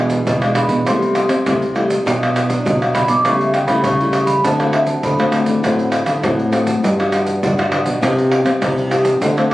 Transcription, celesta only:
0.00 0.53 G#5 medium
0.56 0.85 B5 medium
0.87 1.72 C6 medium
2.82 2.96 F#5 medium
2.94 3.09 B5 medium
3.09 3.24 D6 medium
3.42 3.56 E5 medium
3.54 3.69 G5 medium
3.67 3.83 B5 medium
3.84 4.26 C#6 medium
4.26 4.43 B5 loud
4.44 4.59 A5 medium
4.60 4.75 C5 soft
4.73 4.88 E5 medium
4.86 5.02 A5 medium
5.03 6.79 B5 medium
9.37 9.51 E6 medium
9.50 9.54 D6 loud

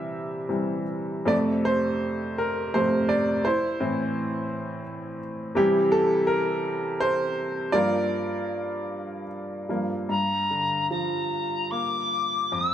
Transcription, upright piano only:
0.00 0.47 C3 soft
0.00 0.48 E3 soft
0.00 0.48 G3 medium
0.00 0.82 G4 medium
0.00 0.82 E5 medium
0.49 0.83 C3 soft
0.49 0.84 E3 soft
0.49 0.84 G3 soft
1.25 2.34 F2 soft
1.25 2.35 C3 soft
1.25 2.35 A3 soft
1.25 2.35 A4 medium
1.25 1.36 D5 medium
1.65 2.41 C5 medium
2.38 2.75 A#4 medium
2.74 3.06 F2 soft
2.74 3.06 C3 soft
2.74 3.06 A3 soft
2.74 3.07 C5 medium
3.09 3.46 D5 medium
3.45 5.18 E4 soft
3.45 5.17 C5 medium
3.80 4.81 A2 soft
3.80 4.81 E3 soft
3.80 4.81 C4 medium
5.55 7.69 C3 soft
5.55 7.70 E3 medium
5.55 7.70 G3 medium
5.55 6.62 E4 medium
5.55 5.94 G4 medium
5.92 6.30 A4 medium
6.27 7.03 A#4 medium
7.00 7.76 C5 medium
7.72 9.68 G2 soft
7.72 9.68 F3 soft
7.72 9.69 A#3 medium
7.72 9.24 A#4 medium
7.72 9.23 D5 medium
9.69 10.06 G2 soft
9.69 10.06 F3 soft
9.69 10.06 A#3 soft
10.09 12.48 G2 soft
10.51 12.08 D3 soft
10.91 12.48 F3 soft
11.72 12.50 A#3 soft
12.52 12.74 F2 soft

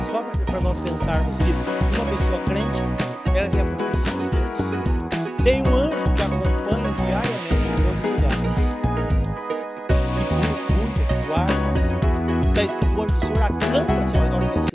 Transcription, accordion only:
0.00 1.38 G#3 medium
0.00 1.38 B3 medium
0.00 1.38 D#4 medium
0.00 1.38 A#4 medium
1.40 7.47 B3 medium
1.40 3.50 C#4 medium
1.40 3.51 D#4 medium
3.52 5.63 E3 medium
3.52 5.63 F#4 medium
3.52 5.63 G#4 medium
5.66 7.49 C#4 medium
5.66 9.86 D#4 medium
7.51 9.88 G#3 medium
7.51 9.88 B3 medium
7.51 9.88 G#4 medium
9.90 14.70 B3 medium
9.90 12.00 C#4 medium
9.90 12.00 D#4 medium
12.02 14.12 E3 medium
12.02 14.13 F#4 medium
12.02 14.13 G#4 medium
14.15 14.70 C#4 medium
14.15 14.70 D#4 medium

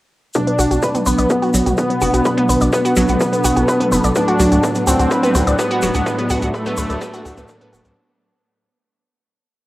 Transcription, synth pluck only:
0.35 0.40 B3 medium
0.47 0.52 B3 medium
0.58 0.62 F#4 loud
0.71 0.76 F#4 medium
0.82 0.88 B4 loud
0.95 1.00 B3 loud
1.06 1.14 B4 medium
1.18 1.22 D5 medium
1.30 1.36 B3 loud
1.42 1.47 F#4 loud
1.54 1.59 F#3 loud
1.66 1.71 F#4 medium
1.78 1.83 B3 medium
1.90 1.95 B3 medium
2.02 2.05 F#4 loud
2.14 2.19 F#4 medium
2.25 2.31 B4 loud
2.37 2.43 B3 loud
2.49 2.57 B4 medium
2.61 2.64 D5 medium
2.73 2.78 B3 loud
2.85 2.90 F#4 loud
2.97 3.02 F#3 loud
3.09 3.14 F#4 medium
3.21 3.26 B3 medium
3.33 3.38 B3 medium
3.44 3.48 F#4 loud
3.56 3.62 F#4 medium
3.68 3.74 B4 loud
3.80 3.86 B3 loud
3.92 4.00 B4 medium
4.04 4.07 D5 medium
4.16 4.21 B3 loud
4.28 4.33 F#4 loud
4.40 4.45 F#3 loud
4.52 4.57 F#4 medium
4.64 4.69 B3 medium
4.76 4.81 B3 medium
4.87 4.91 F#4 loud
5.00 5.05 F#4 medium
5.11 5.17 B4 loud
5.23 5.28 B3 loud
5.35 5.43 B4 medium
5.47 5.50 D5 medium
5.59 5.64 B3 loud
5.71 5.76 F#4 loud
5.83 5.88 F#3 loud
5.95 6.00 F#4 medium
6.06 6.12 B3 medium
6.19 6.24 B3 medium
6.30 6.33 F#4 loud
6.42 6.48 F#4 medium
6.54 6.59 B4 loud
6.66 6.71 B3 loud
6.78 6.86 B4 medium
6.90 6.93 D5 medium
7.01 7.07 B3 loud
7.14 7.19 F#4 loud
7.25 7.33 F#4 medium
7.37 7.43 B3 medium
7.49 7.55 D4 medium
7.61 7.69 B3 loud
7.73 7.76 F#4 medium
7.85 7.90 C4 medium

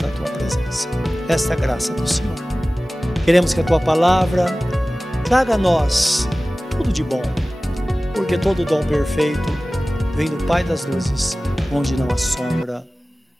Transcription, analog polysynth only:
0.00 0.23 B3 loud
0.00 0.24 A4 medium
0.00 0.23 D5 loud
0.27 0.63 B3 medium
0.27 0.63 A4 medium
0.27 0.63 C#5 loud
0.66 0.77 B3 medium
0.66 0.77 A4 medium
0.66 0.77 D5 medium
0.79 1.00 B3 medium
0.79 1.00 A4 medium
0.79 1.00 D5 loud
1.19 1.55 B3 medium
1.19 1.55 A4 medium
1.19 1.55 C#5 loud
1.58 1.95 B3 medium
1.58 1.95 A4 medium
1.58 1.95 D5 loud
1.98 2.34 B3 loud
1.98 2.34 A4 loud
1.98 2.34 D5 loud
2.37 2.73 B3 medium
2.37 2.73 A4 medium
2.37 2.73 C#5 loud
2.77 2.87 B3 medium
2.77 2.87 A4 medium
2.77 2.87 D5 medium
2.90 3.10 B3 medium
2.90 3.10 A4 medium
2.90 3.10 D5 loud
3.29 3.66 B3 medium
3.29 3.66 A4 medium
3.29 3.66 C#5 medium
3.69 4.05 B3 medium
3.69 4.05 A4 medium
3.69 4.05 D5 loud
4.08 4.44 B3 loud
4.08 4.44 A4 loud
4.08 4.44 D5 loud
4.48 4.84 B3 medium
4.48 4.84 A4 medium
4.48 4.84 C#5 loud
4.87 4.98 B3 medium
4.87 4.98 A4 medium
4.87 4.98 D5 medium
5.00 5.21 B3 loud
5.00 5.21 A4 medium
5.00 5.21 D5 loud
5.40 5.76 B3 medium
5.40 5.76 A4 medium
5.40 5.76 C#5 loud
5.79 6.16 B3 medium
5.79 6.16 A4 medium
5.79 6.16 D5 loud
6.19 6.55 B3 loud
6.19 6.55 A4 medium
6.19 6.55 D5 loud
6.58 6.95 B3 medium
6.58 6.94 A4 medium
6.58 6.94 C#5 loud
6.98 7.08 B3 medium
6.98 7.08 A4 medium
6.98 7.08 D5 medium
7.11 7.24 B3 medium
7.11 7.24 A4 medium
7.11 7.24 D5 medium
7.50 7.61 B3 medium
7.50 7.61 A4 medium
7.50 7.61 E5 medium
7.63 7.87 B3 medium
7.63 7.87 A4 medium
7.63 7.87 F#5 medium
7.90 8.26 A#3 medium
7.90 8.26 F#4 medium
7.90 8.26 C#5 loud
8.29 8.65 A#3 loud
8.29 8.65 F#4 medium
8.29 8.65 C#5 loud
8.69 9.05 A#3 medium
8.69 9.05 F#4 medium
8.69 9.05 A#4 loud
9.08 9.19 A#3 medium
9.08 9.19 F#4 medium
9.08 9.19 C#5 medium
9.21 9.42 A#3 medium
9.21 9.42 F#4 medium
9.21 9.42 C#5 loud
9.61 9.97 A#3 medium
9.61 9.97 F#4 medium
9.61 9.97 A#4 loud
10.00 10.37 A#3 medium
10.00 10.37 F#4 medium
10.00 10.37 C#5 loud
10.40 10.76 A#3 loud
10.40 10.76 F#4 medium
10.40 10.76 C#5 loud
10.79 11.15 A#3 medium
10.79 11.15 F#4 medium
10.79 11.15 A#4 loud
11.19 11.29 A#3 medium
11.19 11.29 F#4 medium
11.19 11.29 C#5 medium
11.32 11.52 A#3 loud
11.32 11.52 F#4 medium
11.32 11.52 C#5 loud
11.71 12.08 A#3 medium
11.71 12.08 F#4 medium
11.71 12.08 A#4 loud
12.11 12.47 G3 loud
12.11 12.47 F#4 medium
12.11 12.47 E5 loud
12.50 12.63 G3 loud
12.50 12.63 F#4 medium
12.50 12.63 E5 loud

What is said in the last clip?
na tua presença. Esta é a graça do Senhor. Queremos que a tua palavra traga a nós tudo de bom, porque todo dom perfeito vem do Pai das luzes, onde não há sombra